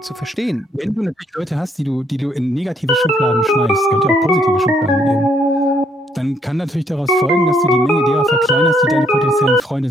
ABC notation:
X:1
M:4/4
L:1/8
Q:"Swing" 1/4=100
K:C#dor
V:1 name="Tonewheel organ"
z8 | z B =A G =G E F D | C3 z4 F | ^E F G A B D G B |]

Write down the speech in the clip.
zu verstehen. Wenn du natürlich Leute hast, die du, die du in negative Schubladen schmeißt, könnte ja auch positive Schubladen geben, dann kann natürlich daraus folgen, dass du die Menge derer verkleinerst, die deine potenziellen Freunde